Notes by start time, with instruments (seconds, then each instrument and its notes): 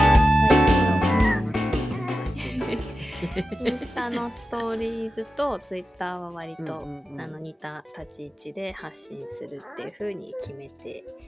Already playing: fingered electric bass C#2, clean electric guitar E3 B3 D4 G#4
0.00 harmonica A5
0.15 fingered electric bass D2, harmonica A5, kick, closed hi-hat
0.50 fingered electric bass D2, clean electric guitar D3 A3 C4 F#4, upright piano C4 D4 F#4 A4, snare, closed hi-hat
0.67 fingered electric bass F#2, kick, snare, closed hi-hat
1.02 fingered electric bass F#2, clean electric guitar D3 A3 C4 F#4, snare, closed hi-hat
1.20 fingered electric bass A2, kick, snare, closed hi-hat
1.54 fingered electric bass A2, clean electric guitar D3 A3 C4 F#4, snare, closed hi-hat
1.73 fingered electric bass B2, kick, snare, closed hi-hat
2.08 clean electric guitar D3 A3 C4 F#4, snare, closed hi-hat
2.26 fingered electric bass A1, kick, closed hi-hat
2.60 fingered electric bass A1, clean electric guitar A2 G3 C#4 E4, upright piano C#4 E4 G4 A4, snare, closed hi-hat
2.79 fingered electric bass C#2, kick, snare, closed hi-hat
3.12 fingered electric bass C#2, clean electric guitar A2 G3 C#4 E4, snare, closed hi-hat
3.31 fingered electric bass E2, harmonica G5, kick, closed hi-hat
3.51 harmonica E5
3.65 fingered electric bass E2, clean electric guitar A2 G3 C#4 E4, harmonica G5, snare, closed hi-hat
3.84 fingered electric bass F#2, harmonica G5, kick, snare, closed hi-hat
4.04 harmonica E5
4.19 clean electric guitar A2 G3 C#4 E4, harmonica A5, snare, closed hi-hat
4.37 fingered electric bass E1, harmonica G#5, kick, closed hi-hat
4.72 fingered electric bass E1, clean electric guitar E3 B3 D4 G#4, upright piano D4 E4 G#4 B4, snare, closed hi-hat
4.89 fingered electric bass G#1, kick, snare, closed hi-hat
5.24 clean electric guitar E3 B3 D4 G#4, snare, closed hi-hat
5.42 fingered electric bass B1, kick, closed hi-hat
5.76 fingered electric bass B1, clean electric guitar E3 B3 D4 G#4, snare, closed hi-hat
5.94 kick, snare
6.13 snare
6.30 clean electric guitar E3 B3 D4 G#4, snare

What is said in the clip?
割と私はまだその境地にはいけない。う んインスタのストーリーズとツイッターは割と、うんうんうんあの似た立ち位置で発信するっていう風に決めて